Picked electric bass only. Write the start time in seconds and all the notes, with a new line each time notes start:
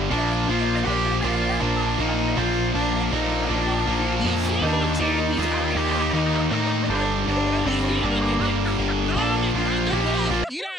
0.11 A#1
0.48 A#1
0.86 A#1
1.24 A#1
1.62 A#1
1.99 A#1
2.37 A#1
2.74 A#1
3.12 A#1
3.50 A#1
3.87 A#1
4.25 F2
4.61 D#2
5.00 D#2
5.38 D#2
5.75 D#2
6.13 D#2
6.51 A2
6.88 G1
7.27 G1
7.65 G1
8.03 G1
8.40 G1
8.78 G1
9.15 A#1
9.54 A#1
9.92 A#1
10.30 A#1